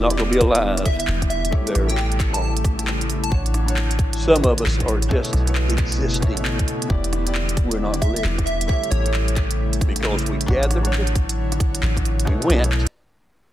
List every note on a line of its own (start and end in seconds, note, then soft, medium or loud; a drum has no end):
0.00 1.07 E1 loud
0.00 1.51 D3 medium
0.00 0.08 E3 medium
0.00 3.29 G3 medium
0.00 1.51 B3 medium
0.00 0.09 E4 medium
0.00 10.45 E4 medium
0.00 0.11 G4 medium
0.00 0.12 D5 loud
0.08 0.15 E3 medium
0.08 0.16 E4 medium
0.08 0.17 G4 medium
0.08 0.17 D5 medium
0.08 closed hi-hat medium
0.19 clap loud
0.33 closed hi-hat soft
0.41 kick loud
0.41 open hi-hat medium
0.55 closed hi-hat medium
0.77 cross-stick medium
0.77 closed hi-hat soft
0.85 0.95 E5 medium
0.85 kick loud
0.85 open hi-hat medium
0.99 1.05 E5 medium
0.99 closed hi-hat medium
1.07 1.52 E1 medium
1.07 clap loud
1.22 kick medium
1.22 cross-stick medium
1.22 closed hi-hat soft
1.30 1.54 E5 medium
1.30 open hi-hat medium
1.45 closed hi-hat medium
1.51 3.30 C#3 medium
1.51 1.85 A3 medium
1.51 3.30 A3 medium
1.51 1.86 E4 medium
1.51 1.86 G4 medium
1.51 1.87 C#5 loud
1.51 kick loud
1.67 closed hi-hat soft
1.75 3.31 A1 loud
1.75 cross-stick medium
1.75 open hi-hat medium
1.87 1.94 A3 medium
1.87 1.95 E4 medium
1.87 1.96 G4 medium
1.87 1.94 G5 medium
1.87 closed hi-hat medium
1.91 1.96 C#5 medium
1.97 2.06 G5 medium
1.97 clap loud
2.12 closed hi-hat soft
2.20 kick loud
2.20 clap medium
2.20 open hi-hat medium
2.34 2.39 A5 medium
2.34 closed hi-hat medium
2.42 2.51 A5 medium
2.57 closed hi-hat soft
2.64 kick loud
2.64 cross-stick medium
2.64 open hi-hat medium
2.79 cross-stick soft
2.79 closed hi-hat medium
2.87 clap loud
3.01 closed hi-hat soft
3.10 open hi-hat medium
3.23 3.37 A5 medium
3.23 closed hi-hat medium
3.30 4.65 A1 loud
3.30 5.09 D3 medium
3.30 5.09 F#3 medium
3.30 3.64 D4 medium
3.30 3.65 F#4 medium
3.30 5.09 C#5 medium
3.30 kick loud
3.34 3.66 C#5 loud
3.46 closed hi-hat soft
3.54 cross-stick medium
3.54 open hi-hat medium
3.66 3.73 D4 medium
3.66 3.74 F#4 medium
3.66 3.75 C#5 medium
3.66 closed hi-hat medium
3.76 clap loud
3.91 closed hi-hat soft
3.99 kick loud
3.99 open hi-hat medium
4.13 closed hi-hat medium
4.36 cross-stick soft
4.36 closed hi-hat soft
4.44 kick loud
4.44 open hi-hat medium
4.58 closed hi-hat medium
4.66 5.10 A1 medium
4.66 clap loud
4.80 kick medium
4.80 cross-stick medium
4.80 closed hi-hat soft
4.88 open hi-hat medium
5.02 closed hi-hat medium
5.09 5.43 B2 medium
5.09 6.89 C#3 medium
5.09 5.44 A3 medium
5.09 6.89 A3 medium
5.09 8.66 B3 medium
5.09 5.44 E4 medium
5.09 5.45 C#5 loud
5.09 kick loud
5.25 closed hi-hat soft
5.33 6.02 B1 loud
5.33 cross-stick medium
5.33 open hi-hat medium
5.45 5.53 B2 medium
5.45 5.53 A3 medium
5.45 5.54 E4 medium
5.45 closed hi-hat medium
5.50 5.55 C#5 medium
5.55 clap loud
5.70 closed hi-hat soft
5.78 kick loud
5.78 clap medium
5.78 open hi-hat medium
5.92 closed hi-hat medium
6.01 6.24 F#1 medium
6.14 closed hi-hat soft
6.20 6.67 A1 medium
6.20 6.31 B2 medium
6.20 6.33 A3 medium
6.20 6.34 E4 medium
6.20 kick loud
6.20 cross-stick medium
6.20 open hi-hat medium
6.25 6.34 C#5 loud
6.33 6.86 B2 medium
6.33 6.87 A3 medium
6.37 6.87 E4 medium
6.37 6.90 C#5 medium
6.37 cross-stick soft
6.37 closed hi-hat medium
6.45 clap loud
6.59 kick medium
6.59 closed hi-hat soft
6.68 open hi-hat medium
6.82 closed hi-hat medium
6.88 8.23 E1 loud
6.88 8.67 D3 medium
6.88 7.22 E3 medium
6.88 10.44 G3 medium
6.88 7.23 E4 medium
6.88 7.23 G4 medium
6.88 7.24 D5 loud
6.88 kick loud
7.04 closed hi-hat soft
7.13 cross-stick medium
7.13 open hi-hat medium
7.24 7.32 E3 medium
7.24 7.32 E4 medium
7.24 7.33 G4 medium
7.24 closed hi-hat medium
7.28 7.34 D5 medium
7.35 clap loud
7.49 closed hi-hat soft
7.57 kick loud
7.57 open hi-hat medium
7.71 closed hi-hat medium
7.94 cross-stick soft
7.94 closed hi-hat soft
8.01 8.11 E5 medium
8.01 kick loud
8.01 open hi-hat medium
8.16 8.22 E5 medium
8.16 closed hi-hat soft
8.24 8.68 E1 medium
8.24 clap loud
8.38 kick medium
8.38 cross-stick medium
8.38 closed hi-hat soft
8.46 8.67 E5 medium
8.46 open hi-hat medium
8.61 closed hi-hat medium
8.67 10.46 C#3 medium
8.67 9.01 A3 medium
8.67 10.47 A3 medium
8.67 9.02 E4 medium
8.67 9.02 G4 medium
8.67 9.03 C#5 loud
8.67 8.89 E5 medium
8.67 kick loud
8.84 closed hi-hat soft
8.91 10.47 A1 medium
8.91 9.36 C#5 medium
8.91 cross-stick medium
8.91 open hi-hat medium
9.03 9.11 A3 medium
9.03 9.11 E4 medium
9.03 9.12 G4 medium
9.03 9.13 C#5 medium
9.03 closed hi-hat medium
9.14 clap loud
9.28 closed hi-hat soft
9.36 kick loud
9.36 clap medium
9.36 open hi-hat medium
9.51 closed hi-hat medium
9.73 closed hi-hat soft
9.81 kick loud
9.81 cross-stick medium
9.81 open hi-hat medium
9.96 cross-stick soft
9.96 closed hi-hat medium
10.04 clap loud
10.19 closed hi-hat soft
10.26 open hi-hat medium
10.41 closed hi-hat medium
10.47 11.82 A1 loud
10.47 12.26 D3 medium
10.47 12.26 F#3 medium
10.47 10.81 D4 medium
10.47 12.26 E4 medium
10.47 10.82 F#4 medium
10.47 12.26 C#5 medium
10.47 10.82 C#5 loud
10.47 kick loud
10.63 closed hi-hat soft
10.71 cross-stick medium
10.71 open hi-hat medium
10.83 10.90 D4 medium
10.83 10.91 F#4 medium
10.83 10.92 C#5 medium
10.83 closed hi-hat medium
10.93 clap loud
11.07 closed hi-hat soft
11.15 kick loud
11.15 open hi-hat medium
11.29 closed hi-hat medium
11.52 cross-stick medium
11.52 closed hi-hat soft
11.60 kick loud
11.60 open hi-hat medium
11.75 closed hi-hat medium
11.83 12.26 A1 medium
11.83 clap loud
11.97 kick medium
11.97 cross-stick medium
11.97 closed hi-hat soft
12.05 open hi-hat medium
12.20 closed hi-hat medium
12.25 12.59 B2 loud
12.25 12.87 C#3 medium
12.25 12.60 A3 medium
12.25 12.87 A3 medium
12.25 12.87 B3 medium
12.25 12.61 E4 medium
12.25 12.87 E4 loud
12.25 kick loud
12.29 12.61 C#5 loud
12.42 closed hi-hat soft
12.49 12.87 B1 loud
12.49 cross-stick medium
12.49 open hi-hat medium
12.62 12.69 B2 medium
12.62 12.70 A3 medium
12.62 12.70 E4 medium
12.62 12.71 C#5 medium
12.62 closed hi-hat medium
12.72 clap loud